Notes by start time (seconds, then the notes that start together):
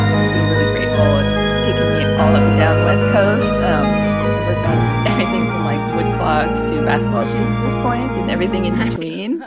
Already playing: G#1 G#2 G#3 B3 D#4 A#4 B4 C5 F5 A#6
0.13 G#3 A#3 G#4 B4 D#5
0.34 B3 A#4 B4
0.53 A#3 G#4 B4 D#5
0.75 B3 A#4 B4
0.95 G#1 G#2 A#3 G#4 B4 D#5 G#6
1.16 B3 A#4 B4
1.36 A#3 G#4 B4 D#5
1.58 B3 A#4 B4
1.77 A#3 G#4 B4 D#5
1.98 B3 A#4 B4 G6
2.17 G#1 G#2 A#3 G#4 B4 D#5 F5 F6
2.39 B3 A#4 B4
2.58 G#3 A#3 G#4 B4 D#5
2.79 B3 A#4 B4
2.99 A#3 G#4 B4 D5 D#5
3.20 B3 A#4 B4
3.40 G#1 G#2 A#3 G#4 B4 D#5 D#6
3.59 B3 A#4 B4 F6
3.80 A#3 G#4 B4 D#5 D#6
4.01 B3 B4 D6
4.05 A#4
4.22 A#3 G#4 B4 B5
4.26 B4 D#5
4.43 B3 A#4 B4
4.49 A#2
4.53 G#3
4.57 A#3
4.62 A#2 G#3 F4 A#4
4.66 A#1 A#2 G#3 G#4 A#4 G5 G#5 D6
4.84 A#3 D4 A#4 A#5
5.06 G#3 F4 G#4 F5 G#5
5.27 A#3 D4 A#4 A#5
5.47 G#3 F4 G#4 A#4 G5 G#5
5.69 A#3 D4 A#4 A#5
5.90 A#1 A#2 G#3 F4 G#4 G#5 F6
6.12 A#3 D4 A#4 A#5
6.34 G#3 F4 G#4 A#4 G#5
6.55 A#3 D4 A#4 A#5
6.77 G#3 A#3 F4 G#4 G#5
6.98 A#3 D4 A#4 A#5
7.19 A#1 A#2 G#3 F4 G#4 F5 G#5 D6
7.43 A#3 D4 A#4 A#5
7.65 G#3 F4 G#4 G#5
7.87 A#3 D4 A#4 A#5
8.07 G#3 F4 G#4 A#4 G#5
8.29 A#3 D4 A#4 A#5
8.51 A#1 A#2 G#3 F4 G#4 G#5
8.73 A#3 D4 A#4 A#5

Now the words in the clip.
know, feel really grateful. Whoa. It's Wow. taken me all up and down the West Coast. Um, I've worked on everything from like wood clogs to basketball shoes at this point and everything in between.